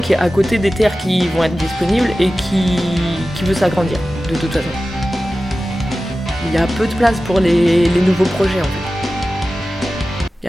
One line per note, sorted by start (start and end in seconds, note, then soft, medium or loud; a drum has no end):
0.03 0.17 F1 medium
0.03 0.22 F2 medium
0.03 0.22 C3 medium
0.03 0.23 F3 medium
0.03 0.22 C5 medium
0.03 open hi-hat medium
0.22 0.36 F1 medium
0.22 0.41 F2 medium
0.22 0.41 C3 medium
0.22 0.44 D5 medium
0.22 open hi-hat medium
0.43 0.56 F1 medium
0.43 0.61 F2 medium
0.43 0.61 C3 medium
0.43 0.64 E5 medium
0.43 snare loud
0.43 open hi-hat medium
0.62 0.76 F1 medium
0.62 0.80 F2 medium
0.62 0.80 C3 medium
0.62 1.38 F#5 medium
0.62 open hi-hat medium
0.72 kick medium
0.81 0.96 D2 medium
0.81 1.00 D3 medium
0.81 1.00 A3 loud
0.81 1.00 D4 medium
0.81 kick loud
0.81 open hi-hat medium
1.00 1.16 C3 medium
1.00 1.18 D3 medium
1.00 1.19 A3 medium
1.00 open hi-hat medium
1.19 1.35 D2 medium
1.19 1.38 D3 medium
1.19 1.38 A3 medium
1.19 1.40 D4 medium
1.19 snare loud
1.19 open hi-hat medium
1.39 1.62 D2 medium
1.39 1.57 D3 medium
1.39 1.58 A3 medium
1.39 snare medium
1.58 1.72 C2 medium
1.58 1.76 C3 medium
1.58 1.77 G3 medium
1.58 1.79 C4 medium
1.58 1.79 G5 loud
1.58 kick loud
1.58 crash loud
1.77 1.91 C2 medium
1.77 1.96 C3 medium
1.77 1.96 G3 medium
1.77 2.20 G5 loud
1.89 kick medium
1.98 2.11 C2 medium
1.98 2.16 C3 medium
1.98 2.16 G3 medium
1.98 snare loud
1.98 open hi-hat medium
2.17 2.31 C2 loud
2.17 2.35 C3 medium
2.17 2.35 G3 medium
2.17 2.37 F#5 loud
2.37 2.62 G1 medium
2.37 2.55 C3 medium
2.37 2.55 G3 medium
2.37 3.16 E5 loud
2.37 kick loud
2.37 open hi-hat medium
2.58 2.76 C3 medium
2.58 2.76 G3 medium
2.68 kick medium
2.77 2.89 A1 medium
2.77 2.96 C3 medium
2.77 2.96 G3 medium
2.77 snare loud
2.77 open hi-hat medium
2.96 3.09 G1 medium
2.96 3.15 G2 medium
2.96 3.15 D3 medium
2.96 3.16 G3 loud
2.96 kick loud
3.14 3.28 G1 medium
3.14 3.34 G2 medium
3.14 3.35 D3 medium
3.14 3.33 D5 loud
3.14 open hi-hat medium
3.35 3.48 G1 medium
3.35 3.54 G2 medium
3.35 3.54 D3 medium
3.35 3.76 D5 medium
3.46 kick medium
3.55 3.68 G1 medium
3.55 3.74 G2 medium
3.55 3.74 D3 medium
3.55 snare loud
3.55 open hi-hat medium
3.75 3.87 G1 medium
3.75 3.93 G2 medium
3.75 3.93 D3 medium
3.75 4.50 B4 medium
3.95 4.18 D2 medium
3.95 4.12 G2 medium
3.95 4.13 D3 medium
3.95 kick loud
3.95 open hi-hat medium
4.15 4.32 G2 medium
4.15 4.32 D3 medium
4.25 kick medium
4.34 4.46 B1 medium
4.34 4.52 G2 medium
4.34 4.52 D3 medium
4.34 4.54 G3 medium
4.34 snare loud
4.34 open hi-hat medium
4.53 4.65 C2 medium
4.53 4.72 C3 medium
4.53 4.72 G3 medium
4.53 4.72 C4 medium
4.53 kick loud
4.73 4.85 C2 medium
4.73 4.90 C3 medium
4.73 4.91 G3 medium
4.73 4.79 G5 medium
4.73 crash loud
4.93 5.05 C2 medium
4.93 5.11 C3 medium
4.93 5.11 G3 medium
4.93 5.29 G5 loud
5.03 kick loud
5.11 5.23 C2 medium
5.11 5.30 C3 medium
5.11 5.30 G3 medium
5.11 snare loud
5.11 open hi-hat medium
5.31 5.43 C2 loud
5.31 5.49 C3 medium
5.31 5.50 G3 medium
5.31 5.91 F#5 loud
5.51 5.74 G1 medium
5.51 5.69 C3 medium
5.51 5.69 G3 medium
5.51 kick loud
5.51 open hi-hat medium
5.70 5.88 C3 medium
5.70 5.88 G3 medium
5.80 kick medium
5.90 6.02 A1 medium
5.90 6.08 C3 medium
5.90 6.09 G3 medium
5.90 6.09 C4 medium
5.90 6.28 E5 loud
5.90 snare loud
5.90 open hi-hat medium
6.10 6.21 C2 medium
6.10 6.27 C3 medium
6.10 6.27 G3 medium
6.27 6.41 D2 medium
6.27 6.46 D3 medium
6.27 6.47 A3 loud
6.27 6.47 D4 medium
6.27 7.42 F#5 medium
6.27 kick loud
6.27 open hi-hat medium
6.47 6.59 D2 medium
6.47 6.65 D3 medium
6.47 6.65 A3 medium
6.58 kick medium
6.66 6.79 D2 medium
6.66 6.85 D3 medium
6.66 6.85 A3 medium
6.66 snare loud
6.66 open hi-hat medium
6.86 6.98 D2 medium
6.86 7.05 D3 medium
6.86 7.06 A3 medium
7.07 7.31 A1 medium
7.07 7.24 D3 medium
7.07 7.25 A3 medium
7.07 kick loud
7.07 open hi-hat medium
7.25 7.43 D3 medium
7.25 7.44 A3 medium
7.36 kick medium
7.45 7.57 C2 medium
7.45 7.64 D3 medium
7.45 7.64 A3 medium
7.45 snare medium
7.65 7.77 F#1 medium
7.65 7.83 D3 medium
7.65 7.83 A3 medium
7.65 7.84 D4 medium
7.65 snare loud
7.85 8.01 G1 medium
7.85 8.03 G2 medium
7.85 8.03 D3 medium
7.85 8.03 G3 loud
7.85 8.22 D5 medium
7.85 kick loud
7.85 crash medium
8.04 8.20 G1 medium
8.04 8.24 G2 medium
8.04 8.25 D3 loud
8.04 8.25 G3 medium
8.04 crash medium
8.24 8.40 G1 medium
8.24 8.42 G2 medium
8.24 8.43 D3 medium
8.24 8.44 G3 medium
8.24 snare loud
8.24 crash loud
8.44 8.60 G1 loud
8.44 8.61 G2 medium
8.44 8.62 D3 medium
8.44 8.63 G3 medium
8.44 8.81 A5 loud
8.44 kick medium
8.44 crash medium
8.63 8.79 G1 medium
8.63 8.82 G2 loud
8.63 8.83 D3 loud
8.63 8.83 G3 loud
8.63 kick loud
8.63 crash medium
8.83 8.99 G1 medium
8.83 9.02 G2 medium
8.83 9.02 D3 loud
8.83 9.03 G3 medium
8.83 9.03 G5 medium
8.83 crash medium
9.03 9.18 G1 medium
9.03 9.22 G2 medium
9.03 9.22 D3 loud
9.03 9.23 G3 loud
9.03 9.44 G5 medium
9.03 snare loud
9.03 crash loud
9.22 9.38 G2 medium
9.22 9.42 G2 medium
9.22 9.42 D3 medium
9.22 9.43 G3 loud
9.22 kick medium
9.22 crash medium
9.42 9.58 G1 loud
9.42 9.60 G2 medium
9.42 9.60 D3 loud
9.42 9.61 G3 loud
9.42 9.84 E5 loud
9.42 kick loud
9.42 crash medium
9.60 9.76 G1 loud
9.60 9.80 G2 medium
9.60 9.81 D3 loud
9.60 9.81 G3 medium
9.60 crash medium
9.80 9.96 G1 medium
9.80 10.00 G2 medium
9.80 10.01 D3 medium
9.80 10.02 G3 medium
9.80 snare loud
9.80 crash medium
9.85 10.03 D5 medium
9.99 10.16 G1 loud
9.99 10.19 G2 medium
9.99 10.19 D3 medium
9.99 10.18 G3 medium
9.99 kick loud
9.99 crash medium
10.03 10.20 G3 medium
10.03 10.28 C5 medium
10.20 10.28 F1 medium
10.20 10.28 F2 medium
10.20 10.28 C3 loud
10.20 10.28 F3 loud
10.20 kick loud
10.20 crash medium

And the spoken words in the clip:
qui est à côté des terres qui vont être disponibles et qui, qui veut s'agrandir, de toute façon. Il y a peu de place pour les, les nouveaux projets, en fait. Y